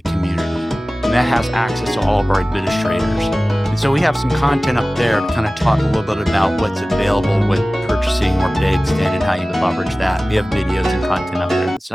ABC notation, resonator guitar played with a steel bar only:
X:1
M:4/4
L:1/8
Q:"Swing" 1/4=184
K:E
V:1 name="Resonator guitar played with a steel bar"
z4 z c d =c | c B A G F3 z | e d c B c B A G | F3 G A B c d |
e g z ^A B E G B | ^A c d =c ^c F A c | d e f g a g f e | d e f e2 z3 |
c F B d c d e f |]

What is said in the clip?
community and that has access to all of our administrators. And so we have some content up there to kind of talk a little bit about what's available with purchasing Workday Extend and how you would leverage that. We have videos and content up there. So